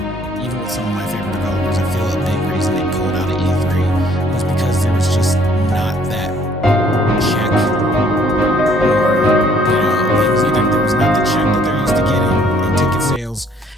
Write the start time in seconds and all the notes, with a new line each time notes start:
Already playing: G#1 G#2 D#3 F#3 D#4 C5 D#5
0.01 D#4
0.16 D#5
0.45 C4 F4 C5
0.75 F#3
0.89 C4
1.03 D#3
1.31 F#1 F#2 C#4 D#4 F#4
1.60 F#3
1.88 D#4
2.16 C#3 C#4 D#4 C#6
2.45 F#4
2.74 D#5
3.03 C4 D#4 A#4
3.33 F#3
3.48 C#4
3.62 C#3
3.91 F#2 C#4 D#4 F#4
4.23 F#3
4.53 D#4
4.83 F#3 C#5
5.13 F#4
5.42 D#5
5.72 C#5 F#5
6.03 F#3
6.34 C#3
6.63 G#1 G#2 F#3 C4 D#4 F#4 C5 F5 D#6, tam-tam
6.86 D#3
6.94 D#4
7.08 G#1 G#2 F#3 C4 D#4 F#4
7.24 F#3
7.30 D#4
7.51 G#1 G#2 C4 D#4 F#4
7.73 F#4
7.81 D#3
7.93 G#1 G#2 C4 D#4 F#4 D#5
8.11 D#4
8.16 C6
8.37 G#1 G#2 D#3 C4 D#4 F#4 D#5
8.59 C5 D#5
8.69 D#4
8.80 G#1 G#2 C4 D#4 F#4 C5
8.97 F#3 C5
9.03 C#5
9.22 G#1 G#2 C4 D#4 F#4 D#5
9.45 D#3
9.53 D#4
9.65 G#1 G#2 F#3 C4 D#4 F#4
9.83 F#3
9.87 D#4
10.08 G#1 G#2 C4 D#4 F#4 C5
10.31 F#4
10.40 D#3
10.53 G#1 G#2 C4 D#4 F#4 D#5
10.72 D#4
10.76 C6
11.00 G#1 G#2 D#3 C4 D#4 F#4 D#5 F5
11.22 C5
11.33 D#4
11.43 G#1 G#2 C4 D#4 F#4
11.60 C5
11.65 F#3
11.86 F#1 F#2 F#3 A#3 C#4 D#4 F#4 A#4 D#5 C#6
12.07 C#3
12.18 D#4
12.29 F#1 F#2 F#3 A#3 D#4 F#4
12.47 F#3 D#4
12.72 F#1 F#2 A#3 D#4 F#4 A#4
12.94 F#4
13.03 C#3